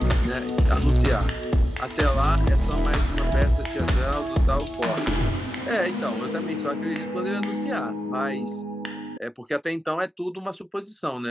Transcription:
Already playing: B3 F#4 A4 D#5
0.01 B1, closed hi-hat
0.11 kick, snare, clap, closed hi-hat, ride, shaker
0.25 closed hi-hat
0.35 snare, open hi-hat, shaker
0.49 closed hi-hat
0.58 C#2, kick, snare, closed hi-hat, ride, shaker
0.65 snare, shaker
0.72 snare, shaker
0.77 snare, shaker
0.82 B1, open hi-hat, shaker
0.89 closed hi-hat
0.96 closed hi-hat
1.05 kick, snare, clap, closed hi-hat, ride, shaker
1.20 A1
1.29 finger snap, open hi-hat, shaker
1.43 closed hi-hat
1.53 E1 E4 E5 G#5 B5, kick, closed hi-hat, ride, shaker
1.77 finger snap, open hi-hat, shaker
1.90 snare, closed hi-hat
2.00 kick, snare, clap, closed hi-hat, ride, shaker
2.14 G#1
2.24 open hi-hat, shaker
2.38 closed hi-hat
2.47 E1, kick, closed hi-hat, ride, shaker
2.61 snare
2.71 E1, open hi-hat, shaker
2.78 closed hi-hat
2.85 closed hi-hat
2.94 kick, snare, clap, closed hi-hat, ride, shaker
3.08 E1
3.18 finger snap, open hi-hat, shaker
3.32 B1, closed hi-hat
3.42 C#6, kick, closed hi-hat, ride, shaker
3.65 finger snap, open hi-hat, shaker
3.79 E2, closed hi-hat
3.89 F#1, kick, snare, clap, closed hi-hat, ride, shaker
4.03 closed hi-hat
4.13 snare, open hi-hat, shaker
4.27 closed hi-hat
4.36 E1, kick, closed hi-hat, ride, shaker
4.60 open hi-hat, shaker
4.67 closed hi-hat
4.74 closed hi-hat
4.83 snare, clap, closed hi-hat, high tom, ride, shaker
4.97 snare
5.07 E1, finger snap, snare, open hi-hat, shaker
5.21 closed hi-hat, mid tom
5.31 G#3 D#4 A#4 B4, downlifter
5.40 B3
5.54 finger snap
5.66 A#5
5.99 G#5
6.96 finger snap
7.20 G#4
7.43 finger snap
8.85 finger snap
9.09 A#2 A#3 C#4 C#5 E5

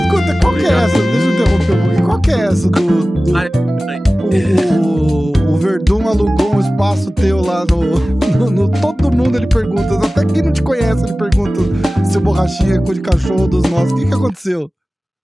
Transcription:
Already playing: G3 C4 E4 F4 A4 G5
0.03 F2
0.16 F5, closed hi-hat
0.41 G3 C4 E4 F4 A4 C5, kick, closed hi-hat
0.68 F2, closed hi-hat
0.92 A2 G3 C4 E4 F4 G4, snare, closed hi-hat
1.20 F3, closed hi-hat
1.46 E2, kick, snare
1.60 snare
1.70 A2 G3 C4 E4 F4 A4 F5, high tom
1.85 mid tom
1.96 F3 G5, mid tom
2.11 F2, floor tom
2.24 G2, kick, closed hi-hat
2.35 F3 B3 D4 E4 A4
2.50 G2, closed hi-hat
2.63 G2
2.75 snare, closed hi-hat
2.88 F3 G3 B3 D4 E4 A4
3.01 closed hi-hat
3.15 D2 C5
3.28 B4, closed hi-hat
3.44 C5
3.53 B2 F3 B3 D4 E4 B4 D5, closed hi-hat
3.68 E5
3.80 F5, closed hi-hat
3.95 E5
4.05 G2 D5, kick, closed hi-hat
4.19 F3 B3 D4 E4 A4 C5
4.31 G2 B4, closed hi-hat
4.45 G2 C5
4.57 D5, snare, closed hi-hat
4.70 E3 F3 G3 B3 D4 A4 F5
4.83 closed hi-hat
4.97 D2
5.09 closed hi-hat
5.34 G2 F3 B3 D4 E4 B4, kick, closed hi-hat
5.61 closed hi-hat
5.87 C2, kick, closed hi-hat
6.00 G3 C4 D4 D#4 A4
6.13 C2, closed hi-hat
6.26 C2 G#5
6.39 A5, snare, closed hi-hat
6.52 C3 G3 C4 D4 D#4 G4 G5
6.64 F5, closed hi-hat
6.78 G2 D#5
6.91 snare, closed hi-hat
7.17 D#2 G3 C4 D4 D#4 B4, snare, closed hi-hat
7.43 snare, closed hi-hat
7.69 C2, kick, closed hi-hat
7.81 G3 C4 D4 D#4 A4
7.95 C2, snare, closed hi-hat
8.08 C2
8.21 D#5, snare, closed hi-hat
8.33 C3 G3 A3 C4 D#4 A4
8.47 closed hi-hat
8.60 G2
8.73 F5, snare
8.99 D#2 G3 C4 D4 D#4 F4, high tom
9.12 mid tom
9.25 D5, mid tom
9.38 floor tom
9.51 G1, kick, closed hi-hat
9.63 E3 F3 B3 D4 A4
9.77 G1 F5, snare, closed hi-hat
9.90 G1
10.03 snare, closed hi-hat
10.15 G2 F3 B3 D4 E4 A4
10.29 D5, closed hi-hat
10.42 D2
10.55 closed hi-hat
10.80 B1 E3 F3 B3 D4 B4 F5, closed hi-hat
11.07 closed hi-hat
11.32 G1, kick, closed hi-hat
11.44 F3 B3 D4 E4 A4
11.58 G1, snare, closed hi-hat
11.71 G1
11.84 G5, snare, closed hi-hat
11.95 G2 F3 B3 D4 E4 G4
12.10 snare, closed hi-hat
12.23 D2
12.35 F5, closed hi-hat
12.59 B1 F3 B3 D4 E4 G4 C#5, kick, closed hi-hat
12.64 D5
12.86 closed hi-hat
13.12 C2, kick, closed hi-hat
13.23 G3 C4 D4 D#4 A4
13.38 C2, closed hi-hat
13.51 C2
13.64 snare, closed hi-hat
13.76 C3 G3 C4 D4 D#4 A4 B5
13.89 closed hi-hat
14.03 G2
14.15 closed hi-hat

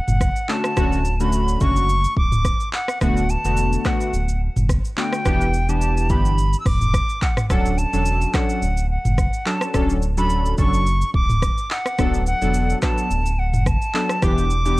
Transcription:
Already playing: F#5
0.08 F#1, mid tom, shaker
0.21 kick, cross-stick, shaker
0.36 shaker
0.49 D3 A3 C#4 F#4 A5, clap
0.64 cross-stick, shaker
0.77 D1 D3 A3 C#4 F#4, kick, cross-stick, shaker
0.92 shaker
1.05 shaker
1.20 D3 A3 C#4 F#4 B5, shaker
1.33 shaker
1.48 shaker
1.61 F#1 D3 A3 C#4 F#4 C#6, kick, shaker
1.76 shaker
1.89 shaker
2.04 shaker
2.17 D1 D6, kick
2.32 mid tom, shaker
2.45 kick, cross-stick, shaker
2.60 shaker
2.73 F#5, clap
2.88 cross-stick, shaker
3.01 D1 D3 A3 B3 F#4 F#5, kick, cross-stick, shaker
3.17 shaker
3.29 A5, shaker
3.45 E1 D3 A3 B3 F#4, shaker
3.57 shaker
3.73 shaker
3.85 D3 A3 B3 F#4 F#5, kick, cross-stick, clap, shaker
4.01 shaker
4.14 D1, shaker
4.29 shaker
4.56 F#1, mid tom, shaker
4.69 kick, cross-stick, shaker
4.85 shaker
4.97 D3 A3 B3 F#4 G5, clap
5.13 cross-stick, shaker
5.25 E1 E3 B3 D4 G4, kick, cross-stick, shaker
5.41 shaker
5.54 shaker
5.69 E3 B3 D4 G4 A5, shaker
5.81 shaker
5.97 shaker
6.09 G1 E3 B3 D4 G4 B5, kick, shaker
6.25 shaker
6.38 shaker
6.53 shaker
6.60 E6
6.65 E1 D6, kick, cross-stick, mid tom, open hi-hat, shaker
6.81 mid tom, shaker
6.94 kick, cross-stick, shaker
7.09 shaker
7.22 F#5, kick, clap, shaker
7.37 cross-stick, mid tom, shaker
7.50 D1 F#3 C#4 D4 A4 F#5, kick, cross-stick, shaker
7.65 shaker
7.78 A5, shaker
7.93 E1 F#3 C#4 D4 A4, shaker
8.05 shaker
8.21 shaker
8.34 F#3 C#4 D4 A4 F#5, kick, cross-stick, clap, shaker
8.49 shaker
8.62 D1, shaker
8.77 shaker
8.90 F#5
9.05 F#1, mid tom, shaker
9.18 kick, cross-stick, shaker
9.33 shaker
9.46 F#3 C#4 D4 A4 A5, clap
9.61 cross-stick, shaker
9.74 D1 F#3 C#4 D4 A4, kick, cross-stick, shaker
9.90 shaker
10.02 shaker
10.17 F#3 C#4 D4 A4 B5, shaker
10.30 shaker
10.46 shaker
10.58 F#1 F#3 C#4 D4 A4 C#6, kick, shaker
10.74 shaker
10.87 shaker
11.02 shaker
11.14 D1 D6, kick
11.29 mid tom, shaker
11.42 kick, cross-stick, shaker
11.58 shaker
11.70 F#5, clap
11.85 cross-stick, shaker
11.98 D1 F#3 B3 D4 A4, kick, cross-stick, shaker
12.14 shaker
12.26 F#5, shaker
12.42 E1 F#3 B3 D4 A4, shaker
12.54 shaker
12.70 shaker
12.82 F#3 B3 D4 A4 A5, kick, cross-stick, clap, shaker
12.98 shaker
13.11 D1, shaker
13.26 shaker
13.39 F#5
13.54 F#1, mid tom, shaker
13.66 A5, kick, cross-stick, shaker
13.82 shaker
13.94 F#3 B3 D4 A4, clap
14.10 cross-stick, shaker
14.22 E1 E3 B3 D4 G4 D6, kick, cross-stick, shaker
14.38 shaker
14.51 shaker
14.66 E3 B3 D4 G4, shaker

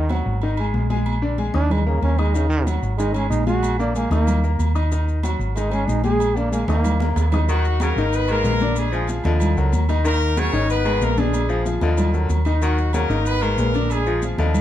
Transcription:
Already playing: D#2 D#3
0.09 F#3 F#4 F#5, high conga, low agogo
0.26 G#1, high conga
0.42 D#3 D#4 D#5, high conga, low agogo
0.57 G#3 G#4 G#5, high conga, low agogo
0.74 A#1, high conga, low timbale
0.90 G#3 G#4 G#5, high conga, low agogo
1.06 high conga, low agogo
1.22 D3 D4 D5, high conga
1.38 G#3 G#4 G#5, high conga, low agogo
1.54 D#2 D4 D#4 D#5 D#6, high conga, low agogo
1.70 G#3, high conga, low conga, low agogo
1.86 C#3 A#3 A#4 A#5, high conga
2.02 D#2 C#4, high conga, low timbale, low agogo
2.19 G#3 D#4 D#5 D#6, low agogo
2.34 C#3 D#3 D#4 D#5, low agogo, maracas
2.50 D#3, high conga, maracas
2.67 F#3 F#4 F#5, high conga, low agogo, maracas
2.82 G#1, high conga, maracas
2.98 D#3 G#3 D#4 D#5, high conga, low agogo, maracas
3.14 G#3 C#4 G#4 G#5, high conga, low agogo, maracas
3.30 A#1 D#4, high conga, maracas
3.47 G#3 F#4 G#4 G#5, high conga, low agogo, maracas
3.63 high conga, low agogo, maracas
3.79 D3 A#3 D4 D5, maracas
3.95 G#3 A#3 G#4 G#5, high conga, low agogo, maracas
4.10 D#2 A#3 D#4 D#5 D#6, high conga, low agogo, maracas
4.27 high conga, low conga, low agogo, maracas
4.44 A#3 A#4 A#5, high conga, maracas
4.59 D#2, high conga, low agogo, maracas
4.75 D#4 D#5 D#6, low agogo, maracas
4.92 D#3 D#4 D#5, high conga, low agogo, maracas
5.08 high conga, maracas
5.23 F#3 F#4 F#5, high conga, low agogo, maracas
5.39 G#1, high conga, maracas
5.55 D#3 G#3 D#4 D#5, high conga, low agogo, maracas
5.72 G#3 C#4 G#4 G#5, high conga, low agogo, maracas
5.88 A#1 D#4, high conga, maracas
6.04 G#3 G#4 G#5, high conga, low agogo, maracas
6.20 high conga, low agogo, maracas
6.36 D3 A#3 D4 D5, high conga, maracas
6.52 G#3 A#3 G#4 G#5, high conga, low agogo, maracas
6.68 D#2 A#3 D#4 D#5 D#6, high conga, high timbale, low agogo, maracas
6.84 high conga, low conga, high timbale, low agogo, maracas
7.00 A#3 A#4 A#5, high conga, low timbale, maracas
7.16 D#2, low timbale, low agogo, maracas
7.32 D#4 D#5 D#6, low conga, low timbale, low agogo, maracas
7.48 D#3 F#3 D#4 F#4 D#5, high conga, low agogo, maracas
7.65 high conga, maracas
7.80 C#3 F#3 A#3 F#4 A#4, high conga, low agogo, maracas
7.96 G#1 D#3 D#4 D#5, high conga, maracas
8.12 B3 B4, high conga, low agogo, maracas
8.28 D#3 G#3 A#3 G#4 A#4 B4, high conga, low agogo, maracas
8.44 A#1 G#3 G#4 B4, high conga, low timbale, maracas
8.60 D3 D4 D5, high conga, low agogo, maracas
8.76 G#3 G#4, high conga, low agogo, maracas
8.92 F3 F4 G#4, high conga, maracas
9.07 F3 F4 G#4, high conga, low agogo, maracas
9.24 D#2 D3 F3 F4 D#5, high conga, low agogo, maracas
9.40 high conga, low conga, low agogo, maracas
9.56 C#2 F#3 F#4 A#4, high conga, maracas
9.72 D#2, high conga, low agogo, maracas
9.89 D#3 D#4 D#5, low agogo, maracas
10.04 D#3 A#3 D#4 A#4 D#5, low agogo, maracas
10.21 maracas
10.37 C#3 F#3 C#4 F#4 A#4 C#5, high conga, low agogo, maracas
10.53 G#1 D#3 D#4 D#5, high conga, maracas
10.70 B3 B4, high conga, low agogo, maracas
10.85 D#3 G#3 G#4 B4, high conga, low agogo, maracas
11.01 A#1 G#3 A#3 G#4 A#4 B4, high conga, low timbale, maracas
11.17 D3 G#3 D4 G#4 D5, high conga, low agogo, maracas
11.34 high conga, low agogo, maracas
11.48 F3 F4 G#4, high conga, maracas
11.66 F3 F4 G#4, high conga, low agogo, maracas
11.81 D#2 D3 F3 F4 D#5, high conga, low agogo, maracas
11.97 high conga, low conga, low agogo, maracas
12.14 F#3 F#4 A#4, high conga, maracas
12.29 D#2, high conga, low agogo, maracas
12.45 D#3 D#4 D#5, low agogo, maracas
12.61 D#3 F#3 D#4 F#4 D#5, high conga, low agogo, maracas
12.78 high conga, maracas
12.93 C#3 F#3 A#3 F#4 A#4, high conga, low agogo, maracas
13.09 G#1 D#3 D#4 D#5, high conga, maracas
13.25 B3 B4, high conga, low agogo, maracas
13.41 D#3 G#3 A#3 G#4 A#4 B4, high conga, low agogo, maracas
13.58 A#1 G#3 G#4 B4, high conga, low timbale, maracas
13.74 D3 D4 D5, high conga, low agogo, maracas
13.90 G#3 G#4, high conga, low agogo, maracas
14.06 F3 F4 G#4, high conga, maracas
14.22 F3 F4 G#4, high conga, low agogo, maracas
14.38 D#2 D3 F3 F4 D#5, high conga, low agogo, maracas
14.54 high conga, low conga, low agogo, maracas

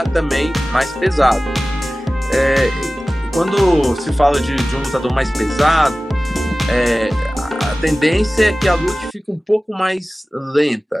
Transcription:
Already playing: A#3 C4 D#4 G4 G#4 C5 G5
0.06 G#1 A#4 C5, kick
0.30 C2 A#3 G4 G#4 C5, open hi-hat
0.45 G#1
0.56 kick, snare
0.81 cross-stick, open hi-hat
0.95 A#3 G4 G#4 C5
1.06 G#4, kick
1.21 D#1
1.32 G#1, open hi-hat
1.46 A#3 G4 G#4 C5
1.56 kick, snare
1.82 A#3 G4 G#4 C5, open hi-hat
2.07 G#1 C5, kick
2.22 open hi-hat
2.32 C2 A#3 G4 G#4 C5, open hi-hat
2.47 G#1
2.57 kick, snare
2.83 open hi-hat
2.97 A#3 G4 G#4 C5
3.08 A#4, kick, snare
3.33 A#3 G4 G#4 C5, open hi-hat
3.48 A#3 G4 G#4 C5, cross-stick
3.58 kick, snare
3.83 D#2 A#3 G4 G#4 C5, open hi-hat
3.98 cross-stick
4.09 A#1 D4 F4 A#4 A5, kick
4.34 D2 A#3 D4 A4 C5, open hi-hat
4.49 A#1
4.59 kick, snare
4.84 cross-stick, open hi-hat
4.99 A#3 D4 A4 C5
5.10 A4, kick
5.24 F1
5.35 A#1, open hi-hat
5.49 A#3 D4 A4 C5
5.60 kick, snare
5.85 A#3 D4 A4 C5, open hi-hat
6.11 A#1 C5, kick
6.25 open hi-hat
6.35 D2 A#3 D4 A4 C5, open hi-hat
6.50 A#1
6.61 kick, snare
6.86 open hi-hat
7.00 A#3 D4 A4 C5
7.11 A#1 C5, kick, snare
7.37 A#1 A#4, open hi-hat
7.51 A#3 D4 A4 C5, cross-stick
7.61 kick, snare
7.87 A#1 A#3 D4 A4 C5, open hi-hat
8.02 cross-stick
8.12 A#1 C5 G5, kick
8.37 D2 A#3 D4 A4 C5, open hi-hat
8.52 A#1
8.62 kick, snare
8.88 cross-stick, open hi-hat
9.02 A#3 D4 A4 C5

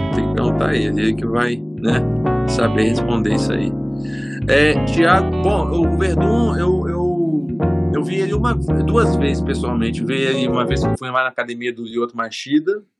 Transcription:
Already playing: E3 A3 B3 C#4 E4 G4
0.00 C#4
0.10 G#1 D#3 G#3 A#3 C#4 F#4
0.45 D#3 G#3 A#3 C#4 E4
0.55 F4
1.77 muted fingered electric bass stroke
1.88 A#1 D#3 G#3 A#3 C#4 F#4
2.24 B1 D3 A3 B3 C#4 F#4
2.48 C#4 E4
2.62 G#1 D4 F#4
2.83 B3 D4
2.95 A#1 C#3 G#3 A#3 C4 F4
3.30 C#3 G#3 A#3 C4 C#4
3.40 D#4
4.42 G#1
4.74 G#1 C#3 G#3 A#3 C4 D#4 G#4
4.98 C#4 F4
5.10 E1 E3 G3 B3 D4 E4 F4 G4
5.19 F#4
5.33 D4 F#4
5.48 C#2
5.82 D#2 D#3 F#3 A#3 C#4 F4
6.17 D#3 F#3 A#3 C#4 F4
7.49 muted fingered electric bass stroke
7.60 F2 D#3 F3 A#3 C#4 F4
7.67 F#4
8.33 C#2
8.68 D#2 D#3 F#3 A#3 C#4 D#4
9.02 D#3 F3 A#3 C#4 F4
9.10 F#3
10.34 G#4 C#5
10.47 F4 A#4, muted fingered electric bass stroke
10.68 C#2 C#4 F#4
10.81 A1 E3 A3 B3 C#4 G4

